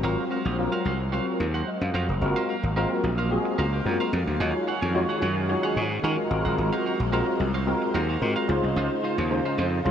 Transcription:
Already playing: F#3 G#3 C4
0.03 G#1 F#3 C4 F4 F#4 A#4 C5 F5
0.30 F#4 C5 F5
0.45 A#1 F#4 C5 F5
0.58 F#3 C4 F4 A#4, muted clean electric guitar stroke
0.72 F#4 C5 F5
0.85 C2 F#4 C5 F5
0.99 muted clean electric guitar stroke
1.12 F#3 C4 F4 F#4 A#4 C5 F5
1.27 muted clean electric guitar stroke
1.40 D#2, muted clean electric guitar stroke
1.54 F#4 C5 F#5
1.68 C5 D#5
1.81 F#2 F5, muted clean electric guitar stroke
1.94 F2 F#4 C5 F5
2.09 F1 F#4 A#4, muted clean electric guitar stroke
2.21 F#1 F#3 G#3 A#3 C4 F4 F#4 A#4 F5, muted clean electric guitar stroke
2.36 A#4 C5 F5
2.49 A#4 C5 F5
2.63 G#1, muted clean electric guitar stroke
2.76 G#3 C4 F4 F#4 A#4 C5 F5
2.91 muted clean electric guitar stroke
3.04 A#1, muted clean electric guitar stroke
3.18 A#4 C5 F5
3.31 G#3 C4 F4 F#4 G#4, muted clean electric guitar stroke
3.45 muted clean electric guitar stroke
3.58 C#2 A#4 C5 F5
3.73 A#4 C5 F5
3.85 F#2 G#3 C4 F4 F#4 A#4, muted clean electric guitar stroke
4.00 A#4 C5 F5
4.13 F2, muted clean electric guitar stroke
4.27 D2, muted clean electric guitar stroke
4.39 D#2 D#3 F#3 G#3 C#4 D#4 F4 F#4 G#4 C#5 F#5
4.55 muted clean electric guitar stroke
4.67 G#4 C#5 F#5
4.81 F2 G#4 C#5 G#5
4.94 G#3 D#4 F4 F#4 C#5, muted clean electric guitar stroke
5.09 G#4 C#5 F#5
5.21 F#2 G#4 C#5 F#5
5.36 muted clean electric guitar stroke
5.48 G#3 D#4 F4 F#4 C#5, muted clean electric guitar stroke
5.63 G#4 C#5 F#5
5.76 G#2 G#4 C#5 G#5
5.91 muted clean electric guitar stroke
6.03 D#3 G#3 D#4 F4 F#4 G#4 A#4 C#5 F#5
6.18 muted clean electric guitar stroke
6.30 G#1 G#3 C4 F4 F#4 A#4 C5, muted clean electric guitar stroke
6.45 G1 F#4 C5 F#5
6.58 G#1, muted clean electric guitar stroke
6.73 F#4 C5 F5
6.86 F#4 C5 F5
7.00 A#1, muted clean electric guitar stroke
7.12 G#3 C4 F4 F#4 A#4 C5 F5
7.27 muted clean electric guitar stroke
7.40 C2, muted clean electric guitar stroke
7.54 F#4 C5 F5
7.66 G#3 C4 F4 F#4 A#4, muted clean electric guitar stroke
7.82 muted clean electric guitar stroke
7.94 D#2 F#4 C5 F5
8.09 F#4 C5 F5
8.21 G#2 G#3 C4 F4 F#4 A#4, muted clean electric guitar stroke
8.36 F#4 C5 F5
8.48 C#2 C#3 G#3 C#4 D#4 F4 C5, muted clean electric guitar stroke
8.63 C2, muted clean electric guitar stroke
8.76 C#2 D#4 F4 C5
8.91 muted clean electric guitar stroke
9.04 D#4 F4 C5
9.18 D#2 D#4 F4 C#5
9.30 G#3 C#4 D#4 F4 C5, muted clean electric guitar stroke
9.45 D#4 F4 C5
9.58 F2 D#4 F4 C5
9.72 muted clean electric guitar stroke
9.85 C2 G#3 C#4 D#4 F4 C5, muted clean electric guitar stroke

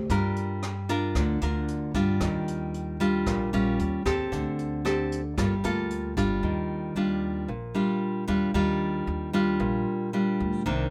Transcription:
0.10 G2 G3 D4 F4 A#4, kick, closed hi-hat
0.36 closed hi-hat
0.63 cross-stick, closed hi-hat
0.89 D4 F4 A#4, closed hi-hat
1.15 D2 D3, kick, cross-stick, closed hi-hat
1.41 D2 D4 F4 A#4, closed hi-hat
1.68 closed hi-hat
1.94 G2 G3 D4 F4, kick, closed hi-hat
2.20 D#2 D#3, kick, cross-stick, closed hi-hat
2.48 closed hi-hat
2.74 closed hi-hat
3.00 G3 D4 F4, closed hi-hat
3.26 A#1 A#2, kick, cross-stick, closed hi-hat
3.53 A#1 G3 C#4 F4, closed hi-hat
3.79 D#2, closed hi-hat
4.05 D#2 C4 G4 A4, kick, cross-stick, closed hi-hat
4.32 D2 D3, kick, closed hi-hat
4.59 closed hi-hat
4.85 C4 G4 A4, cross-stick, closed hi-hat
5.12 closed hi-hat
5.37 G1 G3 A#3 F4 A4, kick, cross-stick, closed hi-hat
5.64 D2 A#3 F4 A4, closed hi-hat
5.91 closed hi-hat
6.17 G1 G3 D4 F4, kick, closed hi-hat
6.43 D#2 D#3
6.96 D#2 G3 D4 F4
7.48 A#1 A#2
7.75 G3 D4 F4
8.28 D#2 G3 D4 F4
8.54 D#2 D#3 G3 D4 F4
9.07 D#2
9.33 G3 D4 F4
9.60 A#1 A#2
10.13 G3 D4 F4
10.40 D2
10.66 C2 C3 D#3 A#3 D4

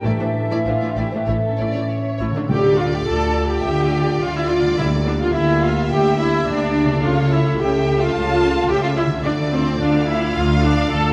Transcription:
Already playing: E4 E5
0.04 A1 A2 E3 A3 E4 A4 D5 E5
0.19 A2 A3 D4 C5
0.24 D4
0.45 A4
0.51 A2 A3 E4 D5
0.65 A1 A2 A3 D4 F4 C5 E5
0.81 A2 A3 E4 D5
0.86 D5
0.96 A1 A2 A3 E4 G4 D5
1.06 A4
1.11 A2 A3 D4 C5
1.26 A1 A2 A3 E4 A4 C#5
1.48 C#4
1.57 A1 A2 A3 E4 C#5 D5
1.68 A4 C#5
1.75 A2 A3 E4
1.89 C#5 E5
2.09 C#5
2.18 A1 A2 A3 E4 C#5
2.30 D3 A4
2.34 A2 A3 D4 A#4
2.40 F4
2.44 A4
2.49 D2 D3 A3 F4 G4 D5 G5
2.79 F4 F5
2.93 G4 G5
3.06 D2 D3 A4 A5
3.50 G4 G5
3.63 D2 D3 E5
3.91 D5
4.21 D2 D3 F4 F5
4.36 E4 E5
4.49 F4 F5
4.61 D3
4.65 G3
4.70 E4
4.74 E4 A#4 E5
4.79 D2 D3 A#3 G4
5.05 D4 D5
5.19 F4 F5
5.32 D2 D3 E4 E5
5.61 F4 F5
5.90 D2 D3 G4 G5
6.18 E4 E5
6.45 D2 D3 D4 D5
6.84 C#3
6.89 A3
6.93 E4
6.98 A4
7.02 C#2 C#3 A3 F4 A4 C#5 F5
7.31 E4 E5
7.59 C#2 C#3 G4 E5 G5
8.00 F4 F5
8.14 C#2 C#3 A5
8.68 C#2 C#3 G4 E5 G5
8.83 F4 F5
8.96 E4 E5
9.06 D3
9.11 A3
9.15 F4
9.20 A4
9.24 D2 D3 D4 F4 D5
9.51 C4 C5
9.80 D2 D3 D4 D5 F5
10.07 E4 E5
10.35 D2 D3 F4 F5
10.63 D4 D5
10.90 D2 D3 A4 A5

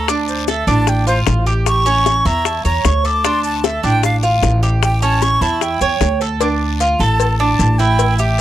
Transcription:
Already playing: D2 A#5
0.08 D4 A5, high bongo, long guiro, maracas
0.28 C5, maracas
0.48 A4 E5, high bongo, short guiro, maracas
0.67 A1 D4 A5, short guiro, maracas
0.87 G5, high bongo, long guiro, maracas
1.07 F4 C5, maracas
1.27 A1, high bongo, low bongo, short guiro, maracas
1.46 G4, short guiro, maracas
1.66 C#6, high bongo, long guiro, maracas
1.86 C#4, high bongo, maracas
2.06 high bongo, short guiro, maracas
2.25 E2 E4 A#5, high bongo, short guiro, maracas
2.45 A5, high bongo, long guiro, maracas
2.65 E2 C#5 A#5, high bongo, maracas
2.85 D2 C#6, high bongo, low bongo, short guiro, maracas
3.05 A4 D6, short guiro, maracas
3.24 D4 C6, high bongo, long guiro, maracas
3.44 A5, maracas
3.64 A4 E5, high bongo, short guiro, maracas
3.83 A1 D4 G5, short guiro, maracas
4.03 F5, high bongo, long guiro, maracas
4.23 F4, maracas
4.42 A1, high bongo, low bongo, short guiro, maracas
4.63 G4, short guiro, maracas
4.83 G5, high bongo, long guiro, maracas
5.02 C#4 A5, high bongo, maracas
5.22 C#6, high bongo, short guiro, maracas
5.41 E2 E4 A5, high bongo, short guiro, maracas
5.61 G5, high bongo, long guiro, maracas
5.81 E2 C#5, high bongo, maracas
6.01 D2, high bongo, low bongo, short guiro, maracas
6.21 A4, short guiro, maracas
6.41 D4, cowbell, long guiro, maracas
6.80 F4, cowbell, short guiro, maracas
7.00 A1 A4 A5, short guiro, maracas
7.20 cowbell, long guiro, maracas
7.39 D4 A5
7.59 A1, cowbell, short guiro, maracas
7.78 E4 G5, cowbell, short guiro, maracas
7.99 cowbell, long guiro, maracas
8.18 G4 E5, maracas

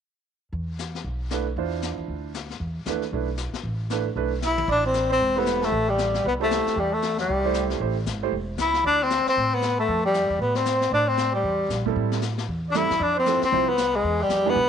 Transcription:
0.53 E2, brush sweep
0.79 snare, hi-hat pedal
0.95 snare
1.04 B1, brush sweep
1.30 A3 D4 E4 B4, snare, hi-hat pedal
1.57 E2 D4 E4 F4 C5, brush sweep
1.82 snare, hi-hat pedal
1.98 D#2
2.08 D2, brush sweep
2.34 snare, hi-hat pedal
2.50 snare
2.60 E2, brush sweep
2.86 D#2 A3 D4 E4 B4, snare, hi-hat pedal
3.02 snare
3.12 B1 A3 D4 E4 B4, brush sweep
3.37 snare, hi-hat pedal
3.53 muted upright bass stroke, snare
3.63 A1, brush sweep
3.90 A3 D4 E4 B4, snare, hi-hat pedal
4.16 B1 A3 D4 E4 B4, brush sweep
4.42 E5, snare, hi-hat pedal
4.46 E4
4.58 high tom
4.68 A1 D4 D5, brush sweep, kick, ride
4.85 C4 C5
4.93 snare, hi-hat pedal
5.10 C4 C5
5.20 E1, brush sweep
5.36 A3 B3 E4 G4 B4 C5
5.46 snare, hi-hat pedal
5.62 A3 A4, snare
5.72 A1, brush sweep
5.88 G3 G4
5.98 snare, hi-hat pedal
6.14 snare
6.24 C2 B3 B4, brush sweep
6.40 A3 E4 G4 A4 C5
6.51 snare, hi-hat pedal
6.66 muted upright bass stroke, snare
6.76 E2 G3 G4, brush sweep
6.91 A3 A4
7.02 snare, hi-hat pedal
7.18 G3 G4, snare
7.28 C2, brush sweep
7.44 A3 E4 G4 C5
7.54 snare, hi-hat pedal
7.70 snare
7.80 A1 A3 E4 G4 C5, brush sweep
8.06 G#1, snare, hi-hat pedal
8.23 A3 E4 G4 C5
8.32 E1, brush sweep
8.58 C#2 E4 E5, snare, hi-hat pedal
8.74 snare
8.84 D2 D4 D5, brush sweep
9.02 C4 C5
9.10 snare, hi-hat pedal
9.26 C4 C5, muted upright bass stroke, snare
9.36 A2, brush sweep
9.54 B3 B4
9.62 snare, hi-hat pedal
9.78 A3 A4
9.88 F2, brush sweep
10.04 G3 G4
10.14 snare, hi-hat pedal
10.29 E2
10.39 A2 B3 B4, brush sweep
10.55 C4 C5, snare
10.65 snare, hi-hat pedal
10.81 snare
10.91 A2 D4 D5, brush sweep
11.07 C4 C5
11.17 snare, hi-hat pedal
11.32 G3 G4
11.43 E2, brush sweep
11.69 A#1, snare, hi-hat pedal
11.86 G3 C4 E4 A4, kick
11.96 A2, brush sweep
12.12 snare
12.22 snare, hi-hat pedal
12.38 snare
12.48 E2, brush sweep
12.69 D4 D5
12.74 G3 C4 E4 A4 E5, snare, hi-hat pedal
12.90 F#2, snare
13.00 F2 D4 D5, brush sweep
13.16 C5
13.20 C4
13.26 F3 C4 E4 A4, snare, hi-hat pedal
13.42 C4 C5, muted upright bass stroke, snare
13.52 C2 F3 C4 E4 C5, brush sweep
13.67 B3 B4
13.78 snare, hi-hat pedal
13.95 G#3 G#4
14.04 E2, brush sweep
14.21 G3 G4
14.29 F2, snare, hi-hat pedal
14.45 E3 G#3 D4 G4 B4
14.50 B3
14.55 B1, brush sweep

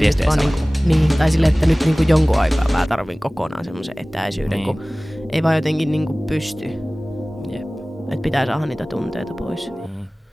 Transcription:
0.04 F#1, kick, closed hi-hat, ride
0.22 kick, snare, closed hi-hat, ride
0.39 snare, closed hi-hat, ride
0.48 snare
0.57 C#2, closed hi-hat
0.74 closed hi-hat, ride
0.92 C#2, snare, closed hi-hat, ride
1.02 snare
1.10 snare, closed hi-hat, ride
1.27 closed hi-hat, ride
1.45 kick, closed hi-hat, ride
1.54 snare
1.63 kick, snare, closed hi-hat, ride
1.67 snare, ride
1.71 snare, ride
1.80 snare, closed hi-hat, ride
1.90 snare
1.98 C#2, snare, closed hi-hat, ride
2.07 snare
2.16 snare, closed hi-hat, ride
2.33 A#1, snare, closed hi-hat, ride
2.42 snare
2.51 A#1, snare, closed hi-hat, ride
2.69 F#1, snare, closed hi-hat
2.78 snare, ride
2.87 G#2 C4 D#4 G4 A#4, ride, crash
3.04 snare, ride
3.22 ride
3.31 snare
3.40 snare, ride
3.57 ride
3.75 snare, ride
3.84 snare
3.92 ride
4.01 snare
4.10 ride
4.28 ride
4.37 snare
4.46 ride
4.55 snare
4.64 ride
4.73 snare
4.81 ride
4.90 snare
4.99 ride
5.16 snare, ride
5.24 snare
5.34 ride
5.43 snare
5.52 ride
5.60 snare
5.69 F4, ride
5.86 snare, ride
6.04 ride
6.14 snare
6.22 snare, ride
6.39 ride
6.57 snare, ride
6.66 snare
6.75 ride
6.84 snare
6.92 ride
7.10 ride
7.18 snare
7.28 ride
7.37 snare
7.46 ride
7.54 snare
7.63 ride
7.72 snare
7.81 ride
7.99 snare, ride
8.07 snare
8.16 ride
8.25 snare
8.34 ride
8.42 snare
8.51 F#3 C#4 G#4, ride
8.69 snare, ride
8.87 ride
8.95 snare
9.04 snare, ride
9.21 ride
9.40 snare, ride
9.48 snare
9.57 ride
9.67 snare
9.75 ride

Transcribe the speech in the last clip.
viestiä ei vaan niinku, niin, tai sille, Joo. että nyt niinku jonkun aikaa mä tarvin kokonaan semmoisen etäisyyden, kun Niin, ei vaan jotenkin niinku pysty. jep, Että pitää saada niitä tunteita pois. niin.